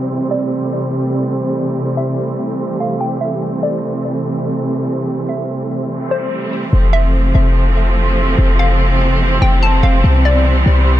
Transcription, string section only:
Already playing: C3 G3 C4
0.11 E3 A3
6.73 C3 E3 F3 A3 C4
10.04 G3 B3

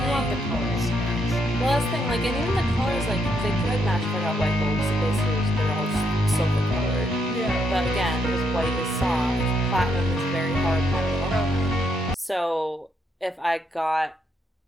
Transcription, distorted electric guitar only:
0.00 C#3 G#3
0.08 C#3 G#3
0.15 C#3 G#3
0.23 C#3 G#3
0.31 C#3 G#3
0.39 C#3 G#3
0.46 C#3 G#3
0.53 A#2 F3
0.61 A#2 F3
0.68 A#2 F3
0.76 A#2 F3
0.85 A#2 F3
0.91 A#2 F3
1.00 A#2 F3
1.07 A#2 F3
1.16 A#2 F3
1.22 A#2 F3
1.30 A#2 F3
1.38 A#2 F3
1.46 A#2 F3
1.54 A#2 F3
1.62 A#2 F3
1.69 A#2 F3
1.78 A#2 F3
1.84 A#2 F3
1.92 A#2 F3
2.00 A#2 F3
2.07 A#2 F3
2.15 A#2 F3
2.23 A#2 F3
2.31 A#2 F3
2.38 A#2 F3
2.47 A#2 F3
2.54 A#2 F3
2.62 A#2 F3
2.69 A#2 F3
2.76 A#2 F3
2.85 A#2 F3
2.92 A#2 F3
3.01 A#2 F3
3.08 A#2 F3
3.16 A#2 F3
3.24 A#2 F3
3.32 A#2 F3
3.39 A#2 F3
3.47 A#2 F3
3.55 A#2 F3
3.64 G#2 D#3 G#3
4.02 G#2 D#3 G#3
4.40 G#2 D#3 G#3
4.79 G#2 D#3 G#3
5.17 G#2 D#3 G#3
5.55 G#2 D#3 G#3
5.94 G#2 D#3 G#3
6.32 G#2 D#3 G#3
6.71 B2 F#3 B3
7.10 B2 F#3 B3
7.48 B2 F#3 B3
7.86 B2 F#3 B3
8.24 B2 F#3 B3
8.63 B2 F#3 B3
9.01 B2 F#3 B3
9.39 B2 F#3 B3
9.78 F#2 C#3 F#3
10.17 F#2 C#3 F#3
10.55 F#2 C#3 F#3
10.92 F#2 C#3 F#3
11.32 F#2 C#3 F#3
11.70 F#2 C#3 F#3
12.08 F#2 C#3 F#3

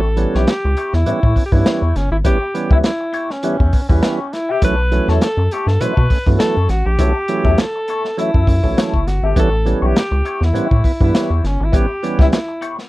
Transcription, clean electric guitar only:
Already playing: B3
0.06 muted clean electric guitar stroke
0.19 muted clean electric guitar stroke
0.35 B3 E4 G4 C#5
0.49 muted clean electric guitar stroke
0.65 muted clean electric guitar stroke
0.77 B3 E4 G4 C#5
0.94 muted clean electric guitar stroke
1.07 B3 E4 G4 C#5
1.37 muted clean electric guitar stroke
1.53 muted clean electric guitar stroke
1.66 B3 E4 G4 C#5
1.95 muted clean electric guitar stroke
2.12 muted clean electric guitar stroke
2.24 B3 E4 G4 C#5
2.42 muted clean electric guitar stroke
2.55 muted clean electric guitar stroke
2.71 B3 E4 G4 E5
3.00 muted clean electric guitar stroke
3.13 B3 E4 G4 C#5
3.31 muted clean electric guitar stroke
3.43 B3 E4 G4 E5
3.74 muted clean electric guitar stroke
3.91 muted clean electric guitar stroke
4.03 B3 E4 G4 C#5
4.33 muted clean electric guitar stroke
4.49 B3 E4 G4 E5
4.62 B3 E4 A4 C#5
4.79 muted clean electric guitar stroke
4.93 muted clean electric guitar stroke
5.09 B3 E4 A4 C#5
5.22 muted clean electric guitar stroke
5.39 muted clean electric guitar stroke
5.53 B3 E4 A4 C#5
5.69 muted clean electric guitar stroke
5.81 A#3 D#4 G#4 C5
5.92 B3 E4 A4 C#5
6.26 muted clean electric guitar stroke
6.39 B3 E4 A4 C#5
6.69 muted clean electric guitar stroke
6.86 muted clean electric guitar stroke
6.99 B3 E4 A4 C#5
7.15 muted clean electric guitar stroke
7.29 muted clean electric guitar stroke
7.45 B3 E4 A4 E5
7.76 muted clean electric guitar stroke
7.88 B3 E4 A4 C#5
8.07 muted clean electric guitar stroke
8.18 B3 E4 A4 E5
8.48 muted clean electric guitar stroke
8.64 muted clean electric guitar stroke
8.77 B3 E4 A4 C#5
9.07 muted clean electric guitar stroke
9.23 B3 E4 A4 E5
9.36 B3 E4 G4 C#5
9.53 muted clean electric guitar stroke
9.66 muted clean electric guitar stroke
9.82 B3 E4 G4 C#5
9.96 muted clean electric guitar stroke
10.12 muted clean electric guitar stroke
10.25 B3 E4 G4 C#5
10.41 muted clean electric guitar stroke
10.53 A#3 D#4 F#4 C5
10.65 B3 E4 G4 C#5
11.01 muted clean electric guitar stroke
11.14 B3 E4 G4 C#5
11.44 muted clean electric guitar stroke
11.61 muted clean electric guitar stroke
11.72 B3 E4 G4 C#5
11.89 muted clean electric guitar stroke
12.03 muted clean electric guitar stroke
12.20 B3 E4 G4 E5
12.48 muted clean electric guitar stroke
12.61 B3 E4 G4 C#5
12.78 muted clean electric guitar stroke

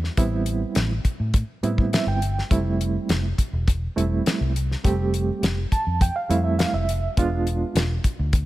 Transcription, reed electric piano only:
0.17 G3 B3 C4 E4
1.63 G3 B3 C4 E4
1.93 E5
2.08 G5
2.51 G3 A3 C4 E4
3.96 G3 A3 C4 E4
4.83 G3 A3 C4 G4
5.72 A5
6.02 G5
6.16 F5
6.29 G3 A3 C4 E4
6.44 E5
6.59 F5
6.74 E5
7.17 G#3 B3 D4 F4

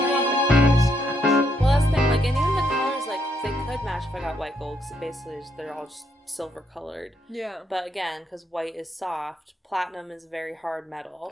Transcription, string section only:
Already playing: F4 C#5 G#5
1.59 D#4 C5 G5
4.56 C#4 C5 F5

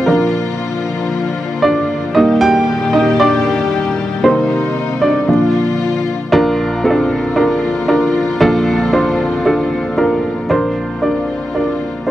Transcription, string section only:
Already playing: F4
0.07 D3 F3 A#3
2.16 A#2 D#3 G3 G4
4.24 C3 D#4
5.28 D3 F3 F4
6.33 D3 F3 A#3 F4
8.42 C4
10.50 D3 A#3 C4 F4

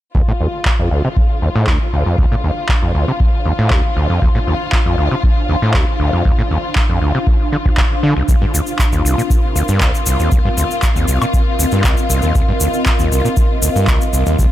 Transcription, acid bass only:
0.15 D2
0.28 A2
0.40 D#2
0.79 F2
0.91 D2
1.05 C3
1.42 D#2
1.56 A2
1.68 D2
1.93 D2
2.06 F2
2.18 D2
2.32 A2
2.44 D#2
2.83 F2
2.95 D2
3.08 C3
3.46 D#2
3.59 A2
3.71 D2
3.97 D2
4.10 F2
4.22 D2
4.35 A2
4.47 D#2
4.86 F2
4.98 D2
5.11 C3
5.49 D#2
5.62 A2
5.74 D2
6.00 D2
6.13 F2
6.25 D2
6.39 A2
6.51 D#2
6.89 F2
7.02 D2
7.15 C3
7.52 D3
7.66 D2
7.78 D1
8.03 D3
8.17 C2
8.29 C2
8.42 G2
8.54 D2
8.93 D#2
9.05 C2
9.18 A#2
9.56 D2
9.69 G2
9.81 C2
10.07 C2
10.20 D#2
10.32 C2
10.45 G2
10.57 D2
10.96 D#2
11.08 C2
11.22 A#2
11.59 D2
11.72 G2
11.85 C2
12.10 C2
12.23 D#2
12.35 C2
12.49 G2
12.61 D2
12.99 D#2
13.12 C2
13.25 A#2
13.62 D2
13.76 G2
13.88 C2
14.13 C2
14.27 D#2
14.39 C2

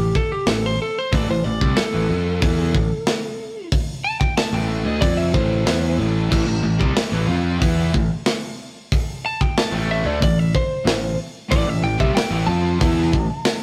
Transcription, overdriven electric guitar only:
0.48 A2 E3
1.12 A2 E3
1.29 A2 E3
1.45 A2 E3
1.61 C3 G3
1.77 muted overdriven electric guitar stroke
1.92 A2 E3
2.08 F3 C4 F4
2.41 E3 B3 E4
2.73 A2 E3
4.52 A2 E3 A3
4.85 D3 A3
5.01 F3 C4 F4
5.33 A2 E3 A3
5.65 E3 B3 E4
5.98 A2 E3 A3
6.30 A2 E3
6.47 A2 E3
6.63 A2 E3
6.78 C3 G3
6.95 muted overdriven electric guitar stroke
7.12 A2 E3
7.28 F3 C4 F4
7.61 E3 B3 E4
7.93 A2 E3
9.72 A2 E3 A3
10.04 D3 A3
10.21 A2 E3
10.86 A2 E3
11.50 A2 E3
11.67 A2 E3
11.83 A2 E3
11.99 C3 G3
12.15 muted overdriven electric guitar stroke
12.31 A2 E3
12.47 F3 C4 F4
12.79 E3 B3 E4
13.13 A2 E3

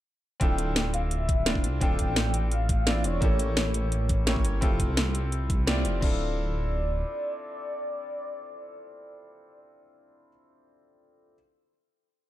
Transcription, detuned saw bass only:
0.41 D1
1.38 D1
1.64 C2
1.81 D1
2.08 A1
3.04 E1
3.22 A1
4.19 A1
4.45 G1
4.62 F1
4.89 C2
5.85 F1
6.02 D1

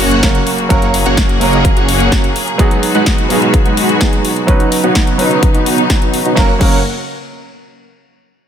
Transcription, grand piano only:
Already playing: F#3 A#3 C#4 A#4
0.22 F#3 A#3 C#4 A#4
0.69 F#3 A#3 C#4 A#4
1.40 F#3 A#3 C#4 A#4
2.58 F#3 B3 D#4 G#4
3.29 F#3 B3 D#4 G#4
4.00 F#3 B3 D#4 G#4
4.47 F#3 C#4 D#4 B4
5.18 F#3 C#4 D#4 B4
6.35 F#3 A#3 C#4 A#4
6.59 F#3 A#3 C#4 A#4

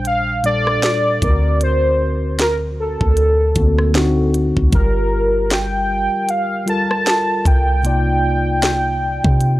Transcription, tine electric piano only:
Already playing: A#2 G3 D4 C5
0.43 A#2 G3 D4 A4
1.21 D3 C4 D#4 A#4
1.30 F#4
3.54 D3 A#3 C4 F#4
3.93 D3 C4 D#4 F#4
4.71 G3 F4 G4 A#4
6.66 G3 F4 A4 A#4
7.83 C3 A#3 D#4 F4 D5

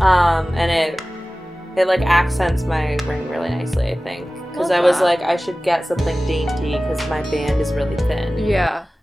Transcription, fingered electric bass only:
0.00 F#1
0.48 E1
1.98 B1
2.49 B1
3.49 B2
3.73 B2
5.99 B1
7.49 A1
7.98 A1
8.48 G#1

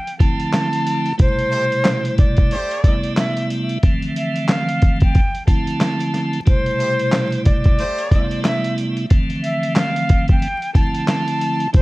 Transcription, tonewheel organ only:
0.19 D3 F3 A3 C4 E4
1.18 B2 C3 G3 A3 E4
2.87 C3 G3 A3 B3 E4
3.83 D3 E3 F3 A3 C4
5.47 D3 F3 A3 C4 E4
6.46 B2 C3 G3 A3 E4
8.15 C3 G3 A3 B3 E4
9.10 D3 E3 F3 A3 C4
10.74 D3 F3 A3 C4 E4
11.73 B2 C3 G3 A3 E4

